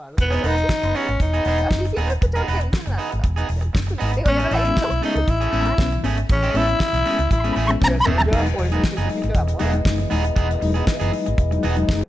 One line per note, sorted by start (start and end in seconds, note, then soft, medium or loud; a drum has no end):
0.17 0.37 E1 medium
0.17 0.48 B3 medium
0.17 muted clean electric guitar stroke soft
0.17 kick loud
0.17 closed hi-hat medium
0.30 0.42 B3 medium
0.30 0.43 D#4 medium
0.30 0.43 G#4 medium
0.30 closed hi-hat soft
0.43 0.62 E1 medium
0.43 0.54 B3 medium
0.43 0.55 D#4 medium
0.43 0.97 D#4 loud
0.43 0.55 B4 medium
0.43 open hi-hat medium
0.57 muted clean electric guitar stroke soft
0.57 closed hi-hat soft
0.69 muted clean electric guitar stroke soft
0.69 kick loud
0.69 snare loud
0.82 0.92 F#1 medium
0.82 muted clean electric guitar stroke soft
0.82 closed hi-hat soft
0.94 1.08 B3 medium
0.94 1.21 C#4 medium
0.94 1.08 D#4 medium
0.94 1.07 G#4 medium
0.94 open hi-hat soft
1.08 1.17 G#1 medium
1.08 muted clean electric guitar stroke soft
1.08 closed hi-hat soft
1.20 1.38 E1 medium
1.20 1.94 D#4 medium
1.20 muted clean electric guitar stroke soft
1.20 kick medium
1.20 closed hi-hat medium
1.33 1.44 B3 soft
1.33 1.44 D#4 medium
1.33 1.43 G#4 medium
1.33 closed hi-hat soft
1.45 1.64 E1 medium
1.45 1.60 B3 medium
1.45 1.59 D#4 medium
1.45 1.58 G#4 medium
1.45 open hi-hat soft
1.58 muted clean electric guitar stroke soft
1.58 closed hi-hat soft
1.71 1.89 F#1 medium
1.71 muted clean electric guitar stroke soft
1.71 kick loud
1.71 snare medium
1.84 muted clean electric guitar stroke soft
1.84 closed hi-hat soft
1.97 2.15 D#1 medium
1.97 2.10 B3 medium
1.97 2.10 D#4 medium
1.97 2.09 G#4 medium
1.97 open hi-hat soft
2.10 muted clean electric guitar stroke soft
2.10 closed hi-hat medium
2.21 2.40 E1 medium
2.21 muted clean electric guitar stroke soft
2.21 kick loud
2.21 closed hi-hat medium
2.35 2.46 B3 medium
2.35 2.47 D#4 medium
2.35 2.48 G#4 medium
2.35 closed hi-hat soft
2.47 2.66 E1 medium
2.47 2.58 B3 medium
2.47 2.59 D#4 medium
2.47 2.59 B4 medium
2.47 open hi-hat medium
2.60 muted clean electric guitar stroke soft
2.60 closed hi-hat soft
2.73 muted clean electric guitar stroke soft
2.73 kick loud
2.73 snare loud
2.86 2.95 F#1 medium
2.86 muted clean electric guitar stroke soft
2.86 closed hi-hat soft
2.98 3.12 B3 medium
2.98 3.11 D#4 medium
2.98 3.10 G#4 medium
2.98 open hi-hat medium
3.11 3.21 G#1 medium
3.11 muted clean electric guitar stroke soft
3.11 closed hi-hat soft
3.23 3.42 E1 medium
3.23 muted clean electric guitar stroke soft
3.23 kick medium
3.23 closed hi-hat medium
3.36 3.47 B3 medium
3.36 3.48 D#4 medium
3.36 3.49 G#4 medium
3.36 closed hi-hat soft
3.49 3.68 E1 medium
3.49 muted clean electric guitar stroke soft
3.49 open hi-hat soft
3.61 muted clean electric guitar stroke soft
3.61 closed hi-hat soft
3.73 3.93 F#1 medium
3.73 muted clean electric guitar stroke soft
3.73 kick loud
3.73 snare medium
3.87 muted clean electric guitar stroke soft
3.87 closed hi-hat soft
3.98 4.19 G#1 medium
3.98 4.13 B3 medium
3.98 4.12 D#4 medium
3.98 4.11 G#4 loud
3.98 open hi-hat medium
4.12 muted clean electric guitar stroke soft
4.12 closed hi-hat medium
4.25 4.44 A1 medium
4.25 4.40 G#3 medium
4.25 4.40 B3 medium
4.25 4.40 C#4 loud
4.25 4.55 C#4 loud
4.25 muted clean electric guitar stroke soft
4.25 kick loud
4.25 closed hi-hat medium
4.38 4.49 A3 medium
4.38 4.50 C#4 medium
4.38 4.51 G#4 medium
4.38 closed hi-hat soft
4.50 4.69 A1 medium
4.50 4.65 A2 medium
4.50 4.65 E3 medium
4.50 4.62 A3 medium
4.50 4.62 C#4 medium
4.50 5.04 E4 loud
4.50 4.63 A4 medium
4.50 open hi-hat medium
4.64 4.77 G#3 medium
4.64 4.77 B3 medium
4.64 4.77 C#4 medium
4.64 muted clean electric guitar stroke soft
4.64 closed hi-hat soft
4.76 4.91 A2 medium
4.76 4.90 E3 medium
4.76 muted clean electric guitar stroke soft
4.76 kick loud
4.76 snare loud
4.90 4.99 B1 medium
4.90 muted clean electric guitar stroke soft
4.90 closed hi-hat soft
5.01 5.16 G#3 medium
5.01 5.16 A3 medium
5.01 5.15 B3 medium
5.01 5.14 C#4 medium
5.01 5.15 C#4 medium
5.01 5.31 D#4 medium
5.01 5.14 G#4 medium
5.01 open hi-hat soft
5.15 5.24 C#2 medium
5.15 5.21 B3 soft
5.15 5.21 C#4 soft
5.15 muted clean electric guitar stroke soft
5.15 closed hi-hat soft
5.27 5.46 A1 medium
5.27 5.42 A2 soft
5.27 5.41 E3 medium
5.27 6.05 E4 medium
5.27 muted clean electric guitar stroke soft
5.27 kick loud
5.27 closed hi-hat medium
5.41 5.50 A3 soft
5.41 5.51 C#4 medium
5.41 5.51 G#4 medium
5.41 closed hi-hat soft
5.51 5.71 A1 medium
5.51 5.67 G#3 medium
5.51 5.66 A3 medium
5.51 5.66 B3 medium
5.51 5.66 C#4 medium
5.51 5.65 C#4 medium
5.51 5.65 G#4 medium
5.51 open hi-hat soft
5.66 5.72 B3 soft
5.66 5.71 C#4 soft
5.66 muted clean electric guitar stroke soft
5.66 closed hi-hat soft
5.78 5.97 B1 medium
5.78 5.93 B3 medium
5.78 5.93 C#4 medium
5.78 muted clean electric guitar stroke soft
5.78 kick loud
5.78 snare medium
5.92 6.04 A2 medium
5.92 6.04 E3 medium
5.92 muted clean electric guitar stroke soft
5.92 closed hi-hat soft
6.03 6.22 G#1 medium
6.03 6.18 A3 medium
6.03 6.18 B3 medium
6.03 6.18 C#4 medium
6.03 6.17 G#4 medium
6.03 open hi-hat medium
6.17 muted clean electric guitar stroke soft
6.17 closed hi-hat medium
6.29 6.48 A1 loud
6.29 6.43 A2 medium
6.29 6.43 E3 medium
6.29 6.59 C#4 medium
6.29 muted clean electric guitar stroke soft
6.29 kick loud
6.29 closed hi-hat medium
6.43 6.53 A3 medium
6.43 6.54 C#4 medium
6.43 6.56 G#4 medium
6.43 closed hi-hat soft
6.54 6.73 A1 medium
6.54 6.69 G#3 medium
6.54 6.66 A3 medium
6.54 6.67 B3 medium
6.54 6.67 C#4 medium
6.54 6.66 C#4 medium
6.54 7.32 E4 loud
6.54 6.66 A4 medium
6.54 open hi-hat medium
6.68 6.73 B3 soft
6.68 6.74 C#4 soft
6.68 muted clean electric guitar stroke medium
6.68 closed hi-hat soft
6.80 6.86 B3 soft
6.80 6.86 C#4 soft
6.80 muted clean electric guitar stroke soft
6.80 kick loud
6.80 snare loud
6.93 7.02 B1 medium
6.93 7.06 A2 medium
6.93 7.06 E3 soft
6.93 muted clean electric guitar stroke soft
6.93 closed hi-hat medium
7.05 7.19 G#3 medium
7.05 7.20 A3 medium
7.05 7.19 B3 medium
7.05 7.20 C#4 medium
7.05 7.19 C#4 medium
7.05 7.17 G#4 medium
7.05 open hi-hat medium
7.19 7.28 C#2 medium
7.19 muted clean electric guitar stroke soft
7.19 closed hi-hat soft
7.30 7.49 A1 medium
7.30 7.79 E4 medium
7.30 muted clean electric guitar stroke soft
7.30 kick medium
7.30 closed hi-hat medium
7.44 7.57 G#3 medium
7.44 7.55 A3 soft
7.44 7.57 B3 medium
7.44 7.57 C#4 medium
7.44 7.54 C#4 soft
7.44 7.54 G#4 medium
7.44 closed hi-hat soft
7.56 7.75 A1 medium
7.56 7.70 A2 medium
7.56 7.70 E3 soft
7.56 7.70 A3 medium
7.56 7.69 C#4 medium
7.56 7.68 G#4 loud
7.56 open hi-hat medium
7.68 7.82 G#3 medium
7.68 7.80 B3 medium
7.68 7.81 C#4 medium
7.68 muted clean electric guitar stroke soft
7.68 closed hi-hat soft
7.81 8.00 B1 medium
7.81 7.96 B3 medium
7.81 7.96 C#4 medium
7.81 muted clean electric guitar stroke soft
7.81 kick loud
7.81 snare medium
7.94 8.07 A2 medium
7.94 8.07 E3 medium
7.94 muted clean electric guitar stroke soft
8.06 8.26 D#1 medium
8.06 8.21 A3 medium
8.06 8.21 B3 medium
8.06 8.20 C#4 medium
8.06 8.21 C#4 medium
8.06 8.19 G#4 medium
8.06 mid tom medium
8.20 muted clean electric guitar stroke soft
8.20 floor tom medium
8.31 8.51 E1 loud
8.31 8.46 F#3 medium
8.31 8.46 G#3 medium
8.31 8.47 B3 medium
8.31 12.04 B3 medium
8.31 8.46 D#4 loud
8.31 8.46 D#4 medium
8.31 12.04 E4 medium
8.31 12.04 G#4 medium
8.31 8.45 G#4 medium
8.31 12.04 D#5 medium
8.31 kick loud
8.31 crash medium
8.46 muted clean electric guitar stroke soft
8.46 closed hi-hat medium
8.58 8.77 E1 medium
8.58 8.72 E3 medium
8.58 muted clean electric guitar stroke soft
8.58 open hi-hat medium
8.71 8.84 F#3 medium
8.71 8.84 G#3 medium
8.71 8.82 B3 medium
8.71 8.84 D#4 medium
8.71 8.82 D#4 medium
8.71 8.82 G#4 medium
8.71 closed hi-hat soft
8.84 8.98 E3 medium
8.84 kick loud
8.84 snare loud
8.97 9.06 F#1 loud
8.97 9.08 B3 medium
8.97 9.09 D#4 medium
8.97 9.09 G#4 medium
8.97 closed hi-hat medium
9.09 9.23 F#3 medium
9.09 9.22 G#3 medium
9.09 9.21 D#4 medium
9.09 muted clean electric guitar stroke soft
9.09 open hi-hat medium
9.22 9.32 G#1 medium
9.22 9.28 G#3 soft
9.22 9.28 D#4 soft
9.22 muted clean electric guitar stroke medium
9.22 closed hi-hat soft
9.34 9.53 E1 medium
9.34 9.48 E3 medium
9.34 kick medium
9.34 closed hi-hat medium
9.48 muted clean electric guitar stroke soft
9.48 closed hi-hat soft
9.59 9.79 E1 medium
9.59 9.74 F#3 medium
9.59 9.72 G#3 medium
9.59 9.73 B3 medium
9.59 9.72 D#4 medium
9.59 9.71 G#4 medium
9.59 open hi-hat medium
9.72 9.78 G#3 soft
9.72 9.78 D#4 soft
9.72 muted clean electric guitar stroke medium
9.72 closed hi-hat soft
9.85 10.04 F#1 medium
9.85 9.99 G#3 medium
9.85 9.99 D#4 medium
9.85 kick loud
9.85 snare loud
9.98 10.11 E3 medium
9.98 muted clean electric guitar stroke soft
9.98 closed hi-hat soft
10.10 10.30 D#1 medium
10.10 10.24 G#3 medium
10.10 10.24 B3 medium
10.10 10.25 D#4 medium
10.10 10.24 D#4 loud
10.10 10.23 G#4 loud
10.10 open hi-hat medium
10.24 muted clean electric guitar stroke soft
10.24 closed hi-hat medium
10.36 10.54 E1 medium
10.36 10.50 E3 medium
10.36 10.50 B3 medium
10.36 10.49 D#4 medium
10.36 10.48 G#4 medium
10.36 kick loud
10.36 closed hi-hat medium
10.49 muted clean electric guitar stroke medium
10.49 closed hi-hat soft
10.60 10.80 E1 loud
10.60 10.75 F#3 medium
10.60 10.74 G#3 medium
10.60 10.75 D#4 medium
10.60 muted clean electric guitar stroke soft
10.60 open hi-hat medium
10.74 10.80 G#3 soft
10.74 10.85 B3 medium
10.74 10.85 D#4 medium
10.74 10.80 D#4 soft
10.74 10.84 G#4 medium
10.74 closed hi-hat soft
10.86 10.93 G#3 soft
10.86 10.93 D#4 soft
10.86 muted clean electric guitar stroke soft
10.86 kick loud
10.86 snare loud
11.00 11.09 F#1 medium
11.00 11.13 E3 medium
11.00 11.11 B3 medium
11.00 11.12 D#4 medium
11.00 11.12 G#4 medium
11.00 closed hi-hat medium
11.12 11.26 F#3 medium
11.12 11.26 G#3 medium
11.12 11.27 D#4 medium
11.12 muted clean electric guitar stroke soft
11.12 open hi-hat medium
11.26 11.36 G#1 medium
11.26 muted clean electric guitar stroke soft
11.26 closed hi-hat soft
11.38 11.56 E1 medium
11.38 kick loud
11.38 closed hi-hat medium
11.51 11.64 F#3 medium
11.51 11.64 G#3 medium
11.51 11.64 D#4 medium
11.51 muted clean electric guitar stroke soft
11.51 closed hi-hat soft
11.63 11.82 E1 medium
11.63 11.77 E3 medium
11.63 11.77 B3 medium
11.63 11.77 D#4 medium
11.63 11.75 G#4 medium
11.63 open hi-hat medium
11.76 11.89 F#3 medium
11.76 11.87 G#3 medium
11.76 11.87 D#4 medium
11.76 muted clean electric guitar stroke soft
11.76 closed hi-hat soft
11.88 12.04 F#1 medium
11.88 12.02 G#3 medium
11.88 12.02 D#4 medium
11.88 kick loud
11.88 snare loud